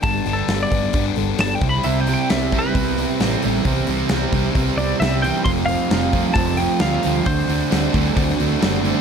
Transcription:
Already playing: B3 D4 A4
0.03 G1 G2 D3 G3 B3 D4 A5, kick, open hi-hat
0.26 G1 G2 D3 G3 B3 D4, open hi-hat
0.33 A4
0.48 G1 G2 D3 G3 B3 D4, snare, open hi-hat
0.63 D5
0.72 G1 G2 D3 G3 B3 D4, kick, open hi-hat
0.93 G1 G2 D3 G3 B3 D4, kick, open hi-hat
1.16 G1 G2 D3 G3 B3 D4 A4, open hi-hat
1.38 G1 G2 D3 G3 B3 D4 A5, snare, open hi-hat
1.42 D4
1.55 G5
1.61 C2 C3 G3 C4 E4, kick, open hi-hat
1.69 B5
1.83 C2 C3 G3 C4 E4 E5, open hi-hat
2.00 G5
2.07 C3 G3 C4 E4, open hi-hat
2.14 G5
2.30 C2 C3 G3 B3 C4 E4 E5, snare, open hi-hat
2.52 C3 G3 C4 E4, kick, open hi-hat
2.59 B4
2.74 C2 C3 G3 B3 C4 E4, kick, open hi-hat
2.97 C3 G3 C4 E4, open hi-hat
3.20 A1 C3 G3 B3 C4 E4, snare, open hi-hat
3.35 A4
3.42 A1 C3 E3 G3 C4 E4, open hi-hat
3.65 C2 C3 G3 C4 E4, kick, open hi-hat
3.87 C2 C3 G3 C4 E4, open hi-hat
4.09 C2 C3 G3 B3 C4 E4, snare, open hi-hat
4.33 C2 C3 G3 C4 E4, kick, open hi-hat
4.55 C2 C3 G3 B3 C4 E4, kick, open hi-hat
4.77 C2 C3 G3 C4 E4 D5, open hi-hat
5.00 C2 C3 G3 B3 C4 E4 E5, snare, open hi-hat
5.22 C3 E3 G3 C4 E4 G5, open hi-hat
5.45 F1 F2 C3 F3 A3 C4 F4 C6, kick, open hi-hat
5.66 F3 A3 C4 F4 F5, open hi-hat
5.70 F2 C3
5.89 F1 F2 C3 F3 A3 C4 F4, snare, open hi-hat
5.93 F3
6.13 F2 C3 F3 A3 C4 F4, kick, open hi-hat
6.34 F1 F2 C3 F3 A3 C4 F4 A5, kick, open hi-hat
6.57 F2 C3 F3 A3 C4 F4 G5, open hi-hat
6.80 D2 F2 C3 F3 A3 C4 F4 F5, snare, open hi-hat
7.03 D2 F2 C3 F3 A3 C4 F4, open hi-hat
7.25 D2 D3 A3 C4 D4 F#4 C5, kick, open hi-hat
7.48 D2 D3 A3 C4 D4 F#4, open hi-hat
7.70 D2 D3 A3 C4 D4 F#4, snare, open hi-hat
7.93 D2 D3 A3 C4 D4 F#4, kick, open hi-hat
8.16 D2 D3 A3 C4 D4 F#4, kick, open hi-hat
8.29 snare
8.39 D2 D3 A3 C4 D4 F#4, open hi-hat
8.61 F#1 D3 A3 C4 D4 F#4, snare, open hi-hat
8.83 D3 A3 C4 D4 F#4, open hi-hat

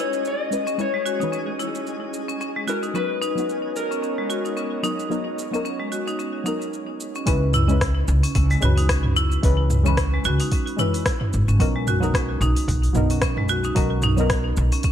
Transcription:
Already playing: E3 G#3 C#4 E4 G#4 B4 D#5
0.00 C#5
0.13 cabasa
0.25 D#5, cabasa
0.51 G#3 C#4 E4 B4, cabasa
0.67 C#4, cabasa
0.78 G#3 C#4 E4 B4 C#5, cabasa
0.94 G#3
1.06 F#4, cabasa
1.20 E3 G#3 C#4 D#4 B4, cabasa
1.32 C#4, cabasa
1.59 E4, cabasa
1.75 cabasa
1.87 cabasa
2.14 cabasa
2.28 C#4, cabasa
2.41 C#4, cabasa
2.56 G#3
2.67 G#3 C#4 E4 F#4 A#4 B4, cabasa
2.83 D#4, cabasa
2.94 F#3 B3 C#4 D#4 F#4 B4 C#5 D#5, cabasa
3.22 D#4, cabasa
3.35 F#3 B3 D#4, cabasa
3.39 F#4
3.49 cabasa
3.76 A#4, cabasa
3.91 C#4, cabasa
4.02 C#4, cabasa
4.18 G#3
4.30 F#4, cabasa
4.45 D#4, cabasa
4.57 C#4, cabasa
4.83 F#3 B3 D#4 A#4, cabasa
4.99 cabasa
5.10 F#3 B3 D#4 A#4, cabasa
5.39 cabasa
5.51 F#3 B3 C#4 D#4, cabasa
5.55 A#4
5.65 C#4, cabasa
5.80 G#3
5.92 F#4, cabasa
6.07 D#4, cabasa
6.19 C#4, cabasa
6.44 F#3 B3 D#4 A#4, cabasa
6.62 cabasa
6.73 cabasa
7.00 cabasa
7.15 C#4, cabasa
7.26 C#2 G#3 C#4 E4 B4, kick, open hi-hat, cabasa
7.54 E4, mid tom, cabasa
7.68 G#3 C#4 E4, cabasa
7.72 B4
7.81 kick, cross-stick, open hi-hat, cabasa
8.08 C#2, cabasa
8.23 C#4, open hi-hat, cabasa
8.35 C#2 C#4, kick, open hi-hat, cabasa
8.50 G#3, open hi-hat
8.60 C#2 E3 G#3 C#4 F#4 B4, mid tom, cabasa
8.78 D#4, open hi-hat, cabasa
8.89 C#4, kick, cross-stick, open hi-hat, cabasa
9.04 mid tom
9.16 E4, cabasa
9.32 cabasa
9.42 C#2 E3 G#3 C#4 B4, kick, open hi-hat, cabasa
9.70 mid tom, cabasa
9.83 E3 G#3 C#4, cabasa
9.88 B4
9.97 C#4, kick, cross-stick, open hi-hat, cabasa
10.14 G#3
10.24 C#2 F#4, cabasa
10.40 D#4, open hi-hat, cabasa
10.52 C#4, kick, open hi-hat, cabasa
10.67 open hi-hat
10.76 E3 G#3 C#4 E4, mid tom, cabasa
10.80 B4
10.94 open hi-hat, cabasa
11.06 kick, cross-stick, open hi-hat, cabasa
11.21 mid tom
11.33 G#1, cabasa
11.48 G#1 C#4, cabasa
11.59 B1 F#3 B3 C#4 D#4 A#4, kick, open hi-hat, cabasa
11.76 G#3
11.87 F#4, mid tom, cabasa
12.00 F#3 B3 D#4 A#4, cabasa
12.14 C#4, kick, cross-stick, open hi-hat, cabasa
12.41 B1 D#4, cabasa
12.57 open hi-hat, cabasa
12.68 B1, kick, open hi-hat, cabasa
12.83 open hi-hat
12.93 B1 F#3 B3 D#4, mid tom, cabasa
12.97 A#4
13.10 C#4, open hi-hat, cabasa
13.22 C#4, kick, cross-stick, open hi-hat, cabasa
13.37 G#3, mid tom
13.49 F#4, cabasa
13.64 D#4, cabasa
13.75 B1 F#3 B3 C#4 D#4 A#4, kick, open hi-hat, cabasa
14.02 D#4, mid tom, cabasa
14.16 F#3 B3 D#4 A#4, cabasa
14.30 kick, cross-stick, open hi-hat, cabasa
14.57 B1, cabasa
14.72 C#4, open hi-hat, cabasa
14.83 C#4, kick, open hi-hat, cabasa

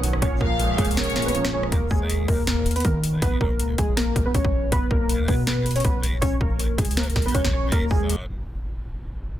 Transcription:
Already playing: B1 B2 D#3 F#3 B3 C#4 C#5 F#5 D#6
0.03 F#3, closed hi-hat
0.13 A#1, cross-stick
0.22 A#1 A#2 C#4 G#4 C#5 F5 A#5 C#6, kick, closed hi-hat
0.41 A#1 F3 A#3 A#4 F5, kick
0.60 G#3, closed hi-hat
0.78 C#2 G#3 A#3 G#4, kick, closed hi-hat
0.85 closed hi-hat
0.91 closed hi-hat
0.97 A#3 C#4 A#4 C#5, snare, closed hi-hat
1.03 closed hi-hat
1.10 closed hi-hat
1.16 A#2, snare, closed hi-hat
1.22 B4, closed hi-hat
1.26 B3, closed hi-hat
1.34 F3 C#4 C#5, closed hi-hat
1.45 cross-stick, snare
1.53 G#3 C#4 C#5
1.63 cross-stick
1.72 D#2 A#3 A#4, kick, closed hi-hat
1.91 D#2 G#3 G#4, kick
2.10 closed hi-hat
2.28 D#2 A#3 A#4, kick, open hi-hat
2.47 A#3 A#4, snare, closed hi-hat
2.66 closed hi-hat
2.71 closed hi-hat
2.76 B3 B4, closed hi-hat
2.80 closed hi-hat
2.85 D#3 A#3 A#4, kick, closed hi-hat
3.04 closed hi-hat
3.22 A#1 B3 B4, kick, closed hi-hat
3.41 A#1 A#3 A#4, kick
3.59 C#2, closed hi-hat
3.78 A#1 G#3 G#4, kick, closed hi-hat
3.97 A#3 A#4, snare, closed hi-hat
4.16 A#1, kick, closed hi-hat
4.26 B3 B4
4.34 A#1 C#4 C#5, kick, closed hi-hat
4.45 kick
4.72 B1 B3 B4, kick, closed hi-hat
4.91 B1 A#3 A#4, kick
5.09 closed hi-hat
5.20 D#2
5.28 B2 B3 B4, kick, open hi-hat
5.47 B3 B4, snare, closed hi-hat
5.66 closed hi-hat
5.71 closed hi-hat
5.76 C#4 C#5, closed hi-hat
5.80 closed hi-hat
5.84 B1 B3 B4, kick, closed hi-hat
6.03 closed hi-hat
6.13 A#1
6.22 A#1 C#4 C#5, kick, closed hi-hat
6.41 A#1 A#3 A#4, kick
6.59 closed hi-hat
6.78 C#2 G#3 G#4, kick, closed hi-hat
6.85 closed hi-hat
6.91 closed hi-hat
6.97 A#3 A#4, snare, closed hi-hat
7.03 closed hi-hat
7.10 closed hi-hat
7.16 A#1, kick, snare, closed hi-hat
7.22 B4, closed hi-hat
7.26 B3, closed hi-hat
7.34 A#1 C#4 C#5, kick, closed hi-hat
7.45 kick, snare
7.53 C#4 C#5
7.72 D#2 A#3 A#4, kick, closed hi-hat
7.91 D#2 G#3 G#4, kick
8.09 closed hi-hat

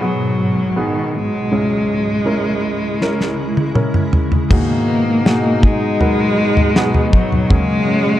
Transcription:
Already playing: G#2 B2 D#3 F#3 G#4 A#4
0.00 F#3 B3 F#4 G#4
0.76 D#3 B3 F#4 G#4
1.15 G#3
1.51 C#2 G#2 C#3 G#3 C#4 E4 G#4
2.25 C#4 E4 A#4
3.01 C#4 E4 A#4, snare
3.21 snare
3.57 high tom
3.75 C#4 E4 A#4, mid tom
3.94 mid tom
4.13 floor tom
4.32 floor tom
4.50 G#2 B2 D#3 F#3 A#3 D#4 F#4 G#4, kick, floor tom, crash
4.88 B3
5.25 B2 D#4 F#4 G#4, snare
5.62 G#3 G#4, kick
6.00 F#3 B3 D#4 F#4 A#4, floor tom
6.37 D#4
6.57 floor tom
6.75 B3 D#4 F#4 G#4, snare
6.94 floor tom
7.12 F#3 D#4, kick
7.32 floor tom
7.50 F#2 A#2 C#3 F#3 G#3 A#3 C#4 F#4 G#4, kick, floor tom
7.87 C#4

